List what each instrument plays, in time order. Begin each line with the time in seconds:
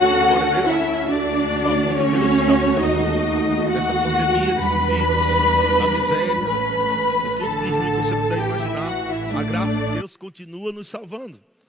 Already playing: double bass section D2, viola section C#4 A4, cello section F#4, violin section F#5
0.67 cello section E4, violin section E5
1.09 double bass section D2, viola section A3 F#4, cello section D4, violin section D5
1.96 cello section C#4, violin section C#5
2.80 double bass section D#2, cello section D#4, violin section D#5
3.68 cello section F#4, violin section F#5
4.61 double bass section E2, viola section G3 D4, cello section B4, violin section B5
6.47 double bass section A1, viola section A3 C#4, cello section B4, violin section B5
7.43 viola section D3, cello section A4, violin section A5
8.38 viola section E3, cello section G4, violin section G5
8.60 cello section E4, violin section E5
8.84 cello section F#4, violin section F#5
9.09 cello section E4, violin section E5
9.33 viola section A3, cello section D4, violin section D5